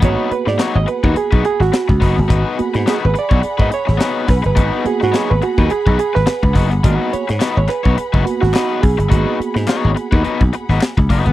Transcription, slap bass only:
X:1
M:4/4
L:1/16
Q:"Swing 16ths" 1/4=106
K:G#m
V:1 name="Slap bass" clef=bass
G,,, z2 G,, z G,,, z D,, z B,,, z G,,, z C,, F,,, =G,,, | G,,, z2 G,, z G,,, z B,,, z G,, z G,,, z2 B,,, =G,,, | G,,, z2 G,, z G,,, z D,, z B,,, z G,,, z C,, F,,, =G,,, | G,,, z2 G,, z G,,, z B,,, z F,,, z G,,, z2 B,,, =G,,, |
G,,, z2 G,, z G,,, z D,, z B,,, z G,,, z C,, F,,, =G,,, |]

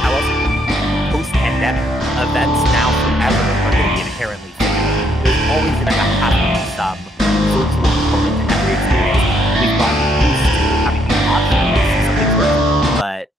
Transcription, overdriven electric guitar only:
X:1
M:4/4
L:1/8
Q:"Swing" 1/4=92
K:Clyd
V:1 name="Overdriven electric guitar" clef=bass
[D,,A,,D,] [D,,A,,] [G,,D,G,] z [C,G,C]2 [D,,A,,D,]2 | [D,,A,,D,] [D,,A,,] [G,,D,G,] [=F,,C,=F,] z2 [^G,,_E,^G,] [D,,A,,] | [D,,A,,D,] [D,,A,,] [G,,D,G,] [=F,,C,=F,] z2 [^G,,_E,^G,] [D,,A,,] | [D,,A,,D,] [D,,A,,] [G,,D,G,] [=F,,C,=F,] [G,,D,G,] [A,,E,A,] [D,A,D] [C,G,C] |
[D,,A,,D,] [D,,A,,] [G,,D,G,] [=F,,C,=F,] [G,,D,G,] [A,,E,A,] [D,A,D] [C,G,C] |]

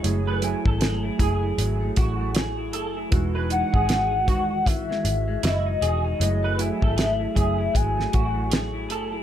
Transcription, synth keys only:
X:1
M:4/4
L:1/8
Q:"Swing 16ths" 1/4=78
K:F#dor
V:1 name="Synth keys"
[F,A,EG] [F,A,Eg]2 [F,A,EG]4 z | [E,G,DF] [E,G,DF]2 [D,E,G,F]4 z | [F,A,EG] [F,A,Eg]2 [F,A,EG]4 z |]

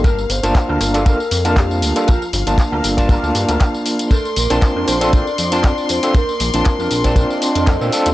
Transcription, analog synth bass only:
X:1
M:4/4
L:1/16
Q:"Swing 16ths" 1/4=118
K:Gm
V:1 name="Analog synth bass" clef=bass
G,,,2 G,,, G,,, z D,, G,,,3 z F,,4 D,, z | z2 G,,, G,,, z D,, G,,,3 D,, G,, D,, z4 | z2 B,,, B,,, z F,, B,,,3 z F,,3 z F,, z | z2 B,,, B,,, z F,, B,,,3 z2 F,, F,, B,, z E,, |]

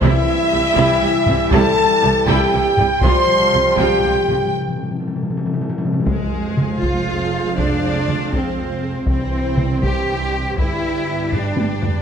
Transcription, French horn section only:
X:1
M:6/8
L:1/8
Q:3/8=80
K:Flyd
V:1 name="French horn section" clef=bass
E6 | A3 G3 | c3 G3 | z6 |
C,3 _A,3 | F,3 F,3 | E,3 C3 | G,3 G,3 |]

